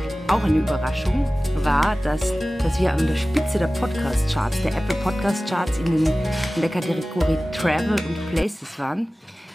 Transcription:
0.00 1.02 F3 medium
0.00 1.02 D#4 medium
0.00 4.10 C#5 medium
0.10 0.27 F3 medium
0.10 shaker soft
0.29 0.98 B1 medium
0.29 0.65 G#3 medium
0.29 finger snap medium
0.29 shaker soft
0.49 shaker soft
0.67 0.84 F3 medium
0.67 1.04 D#5 medium
0.67 shaker medium
0.87 1.05 D#3 medium
0.87 shaker soft
1.05 2.13 F#1 loud
1.05 1.42 C#3 medium
1.05 4.10 A#3 medium
1.05 4.10 F#4 medium
1.05 kick loud
1.05 shaker soft
1.26 shaker soft
1.44 1.62 F#3 medium
1.44 shaker medium
1.64 1.81 A#3 medium
1.64 shaker soft
1.83 2.01 C#3 medium
1.83 finger snap medium
1.83 shaker soft
2.02 shaker soft
2.21 2.38 F#3 medium
2.21 2.58 C#5 medium
2.21 kick loud
2.40 2.58 A#3 medium
2.40 shaker soft
2.59 4.05 C#2 loud
2.59 2.96 C#4 medium
2.59 kick loud
2.59 shaker soft
2.79 shaker soft
2.98 3.15 A#3 medium
2.98 shaker medium
3.17 3.35 F#3 medium
3.17 shaker soft
3.36 3.73 C#3 medium
3.36 3.73 D#5 medium
3.36 finger snap medium
3.36 shaker soft
3.56 shaker soft
3.75 3.92 F#3 medium
3.75 shaker medium
3.94 4.12 A#3 medium
3.94 shaker soft
4.13 5.20 G#1 loud
4.13 4.32 D#3 medium
4.13 7.18 G#3 medium
4.13 7.18 F#4 medium
4.13 7.18 B4 medium
4.13 kick loud
4.13 shaker soft
4.33 shaker soft
4.52 4.69 F#3 medium
4.52 shaker medium
4.71 4.88 G#3 medium
4.71 shaker soft
4.90 5.27 B3 loud
4.90 5.27 C#5 loud
4.90 finger snap medium
4.90 shaker soft
5.10 shaker soft
5.29 5.46 G#3 medium
5.29 shaker medium
5.48 5.66 F#3 medium
5.48 shaker soft
5.67 6.04 D#3 medium
5.67 kick loud
5.67 shaker soft
5.86 finger snap soft
5.86 shaker soft
6.05 6.44 B1 medium
6.05 6.23 F#3 medium
6.05 6.42 D#5 medium
6.05 kick medium
6.05 shaker medium
6.25 6.42 G#3 medium
6.25 shaker soft
6.44 6.62 D#3 medium
6.44 finger snap medium
6.44 shaker soft
6.63 shaker soft
6.82 7.00 F#3 medium
6.82 shaker medium
7.02 7.19 G#3 medium
7.02 shaker soft
7.20 8.28 D#2 loud
7.20 7.39 D#3 medium
7.20 8.43 F3 medium
7.20 8.43 D#4 medium
7.20 8.43 A#4 medium
7.20 7.58 D#5 loud
7.20 kick loud
7.20 shaker soft
7.59 7.77 F3 loud
7.59 shaker medium
7.78 7.96 A#3 medium
7.78 shaker soft
7.97 8.34 D#4 loud
7.97 finger snap loud
7.97 shaker soft
8.36 8.43 A#3 medium
8.36 kick loud
8.36 shaker medium

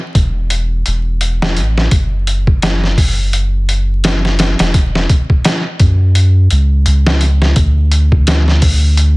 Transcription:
0.15 0.83 E1 medium
0.15 kick medium
0.15 closed hi-hat medium
0.50 closed hi-hat medium
0.86 1.59 E1 medium
0.86 closed hi-hat medium
1.21 closed hi-hat medium
1.42 snare loud
1.57 1.89 A1 loud
1.57 closed hi-hat medium
1.78 snare soft
1.91 4.56 F#1 medium
1.91 kick loud
1.91 closed hi-hat medium
2.27 closed hi-hat medium
2.47 kick medium
2.62 snare loud
2.62 closed hi-hat medium
2.84 snare soft
2.98 kick medium
2.98 open hi-hat medium
3.33 closed hi-hat medium
3.69 closed hi-hat medium
4.04 snare loud
4.04 closed hi-hat medium
4.25 snare soft
4.39 snare loud
4.39 closed hi-hat medium
4.59 5.07 E1 medium
4.59 snare medium
4.59 closed hi-hat medium
4.74 kick loud
4.74 closed hi-hat medium
4.95 snare medium
5.09 kick loud
5.09 closed hi-hat medium
5.30 kick medium
5.45 snare loud
5.45 closed hi-hat medium
5.80 6.48 F#2 medium
5.80 kick medium
5.80 closed hi-hat medium
6.15 closed hi-hat medium
6.50 6.86 C#2 medium
6.50 closed hi-hat medium
6.86 7.54 C#2 medium
6.86 closed hi-hat medium
7.06 snare loud
7.21 closed hi-hat medium
7.42 snare soft
7.56 9.17 D2 medium
7.56 kick loud
7.56 closed hi-hat medium
7.92 closed hi-hat medium
8.12 kick medium
8.27 snare loud
8.27 closed hi-hat medium
8.48 snare soft
8.62 kick medium
8.62 open hi-hat medium
8.97 closed hi-hat medium

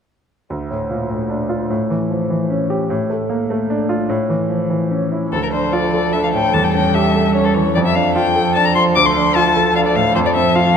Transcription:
0.50 1.67 D2 soft
0.70 1.02 A2 soft
0.91 1.10 A#2 soft
1.10 1.42 A2 soft
1.30 1.62 D4 soft
1.49 1.70 F4 soft
1.70 2.86 A2 soft
1.90 2.22 E3 soft
2.11 2.30 F3 soft
2.30 2.62 E3 soft
2.50 2.82 C#4 soft
2.70 2.90 G4 soft
2.90 4.05 A2 soft
3.10 3.41 A3 soft
3.29 3.49 A#3 soft
3.50 3.81 A3 soft
3.70 4.01 D4 soft
3.89 4.09 F4 soft
4.09 5.29 A2 soft
4.30 4.61 E3 soft
4.50 4.70 F3 soft
4.70 5.03 E3 soft
4.91 5.24 C#4 soft
5.12 5.32 E4 soft
5.32 6.51 D2 soft
5.32 6.50 F3 soft
5.32 7.71 A4 soft
5.32 5.42 A4 medium
5.43 5.47 A#4 soft
5.52 5.85 D4 soft
5.52 5.74 C5 soft
5.72 6.05 F4 soft
5.72 6.14 D5 medium
5.93 6.26 A4 soft
6.13 6.46 D4 soft
6.13 6.23 E5 medium
6.24 6.28 F5 soft
6.33 6.54 A2 soft
6.33 6.55 G5 medium
6.53 7.72 E2 soft
6.53 7.73 G3 soft
6.53 6.66 A5 medium
6.64 6.73 G5 medium
6.74 7.07 C#4 soft
6.74 6.96 G5 medium
6.94 7.27 G4 soft
6.94 7.34 E5 medium
7.16 7.48 A4 soft
7.35 7.67 C#4 soft
7.35 7.47 C#5 medium
7.45 7.56 A4 medium
7.54 7.76 E3 soft
7.54 7.74 C#5 medium
7.75 8.92 F2 medium
7.75 10.12 F3 soft
7.75 10.11 A4 soft
7.75 7.79 D5 medium
7.86 7.96 E5 medium
7.95 8.28 D4 soft
7.95 8.14 F5 medium
8.15 8.48 F4 soft
8.15 8.54 G5 medium
8.35 8.67 A4 soft
8.55 8.88 D4 soft
8.55 8.67 A5 medium
8.65 8.74 A#5 medium
8.75 8.96 F3 soft
8.75 8.83 C6 medium
8.96 10.12 D2 soft
8.96 9.07 D6 medium
9.06 9.14 C6 medium
9.15 9.48 D4 soft
9.15 9.36 C6 medium
9.35 9.68 F4 soft
9.35 9.75 A5 medium
9.56 9.88 A4 soft
9.75 10.07 D4 soft
9.75 9.80 F5 medium
9.86 9.97 D5 medium
9.96 10.15 A2 soft
9.96 10.14 F5 medium
10.15 10.76 F2 medium
10.15 10.76 F3 medium
10.15 10.76 A4 medium
10.15 10.19 C5 medium
10.26 10.30 D5 medium
10.35 10.67 C4 soft
10.35 10.57 E5 medium
10.55 10.76 F4 soft
10.55 10.76 F5 medium

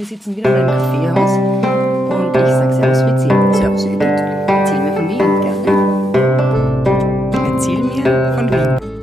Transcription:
0.44 2.33 C3 medium
0.68 2.10 D4 medium
1.16 3.34 G3 medium
1.63 3.43 C4 medium
2.11 3.79 D4 medium
2.34 2.82 C3 medium
2.83 3.34 C3 medium
3.30 5.18 G2 medium
3.53 4.85 A4 medium
4.00 6.19 D3 medium
4.48 6.19 G3 medium
4.48 5.89 G4 medium
4.96 6.28 A4 medium
5.20 5.66 G2 medium
5.67 6.19 G2 medium
6.14 8.04 C3 medium
6.38 8.06 D4 medium
6.86 8.79 G3 medium
7.34 8.79 C4 medium
8.05 8.51 C3 medium
8.52 8.79 C3 medium

